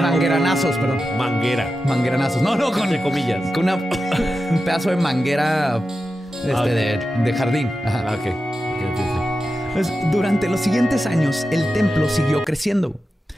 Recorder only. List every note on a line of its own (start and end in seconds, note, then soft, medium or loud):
0.10 0.97 F5 loud
0.98 1.63 F#5 loud
1.64 1.70 F5 loud
1.86 2.74 F5 medium
2.75 5.39 F#5 medium
6.32 6.77 C#5 medium
6.76 7.20 D#5 medium
7.21 7.64 F5 medium
7.65 8.10 F5 medium
8.09 8.96 F#5 medium
8.97 9.18 G#5 medium
9.20 9.40 F#5 medium
9.42 9.84 F5 medium
9.85 10.30 F#5 medium
10.28 10.70 F5 medium
10.71 10.97 D#5 medium
10.95 11.15 C#5 medium
11.16 12.44 D#5 loud